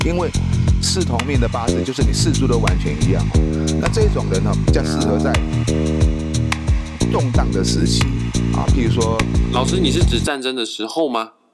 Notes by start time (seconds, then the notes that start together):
Already playing: F1
0.01 finger snap, kick, shaker
0.19 shaker
0.34 F1, shaker
0.53 mid tom, shaker
0.68 kick, shaker
0.86 shaker
1.01 shaker
1.19 finger snap, shaker
1.34 kick, mid tom, shaker
1.53 shaker
1.68 F2, shaker
1.86 shaker
2.01 G#1, kick, shaker
2.19 mid tom, shaker
2.34 shaker
2.53 shaker
2.67 finger snap, kick, shaker
2.86 shaker
3.01 G#1, mid tom, shaker
3.19 shaker
3.34 D#2, kick, shaker
3.53 shaker
3.68 shaker
3.86 G#1, finger snap, mid tom, shaker
4.01 kick, shaker
4.19 shaker
4.34 shaker
4.53 shaker
4.68 D#2, kick, mid tom, shaker
4.86 shaker
5.01 shaker
5.19 shaker
5.34 finger snap, kick, shaker
5.53 mid tom, shaker
5.68 D#2, shaker
5.86 shaker
6.01 kick, shaker
6.19 shaker
6.34 mid tom, shaker
6.52 finger snap, shaker
6.67 kick, shaker
6.86 shaker
7.01 A#1, shaker
7.19 mid tom, shaker
7.34 A#1, kick, shaker
7.53 shaker
7.67 shaker
7.86 shaker
8.01 finger snap, kick, mid tom, shaker
8.19 shaker
8.34 A#1, shaker
8.53 shaker
8.68 F1, kick, shaker
8.86 mid tom, shaker
9.01 shaker
9.19 A#1, finger snap, shaker
9.34 kick, shaker
9.53 shaker
9.68 mid tom, shaker
9.86 shaker
10.01 F1, kick, shaker
10.20 shaker